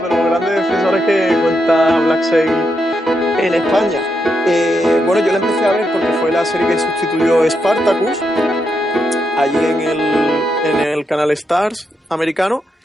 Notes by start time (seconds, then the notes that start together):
0.10 B3 E4 G#4 G#5
0.42 F#4
0.57 E4
0.69 B3 E4 F#4 G#4
0.84 E4
1.29 B3 E4 G#4
1.88 B3 E4 B4
2.47 B3 E4 G#4
2.78 E4
2.93 G#4
3.06 B3 E4 G#4 B4
3.21 G#4
3.35 F#4
3.50 E4
3.64 B3 D#4 E4 G#4
3.80 E4
3.94 G#4
4.25 B3 E4 F#4
4.84 B3 E4 G#4
5.14 E4
5.28 G#4
5.42 B3 E4 G#4 B4
5.58 G#4
5.71 F#4
5.82 F#4
5.87 E4
6.01 B3 D#4 E4 G#4
6.16 E4
6.31 G#4
6.61 B3 E4 G#4
7.19 B3 E4 G#4
7.49 E4
7.63 G#4
7.78 B3 E4 G#4 B4
7.92 G#4
8.07 F#4
8.21 E4
8.36 B3 D#4 E4 G#4
8.49 F#4
8.53 E4
8.66 G#4
8.94 B3 E4 F#4
9.54 B3 E4 G#4
9.86 E4
9.99 G#4
10.13 B3 E4 G#4
10.28 B4
10.57 G#4
10.73 B3 E4 G#4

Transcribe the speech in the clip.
De los grandes defensores que cuenta Black Sail en España. Eh, bueno, yo la empecé a ver porque fue la serie que sustituyó Spartacus allí en el, en el canal Stars americano.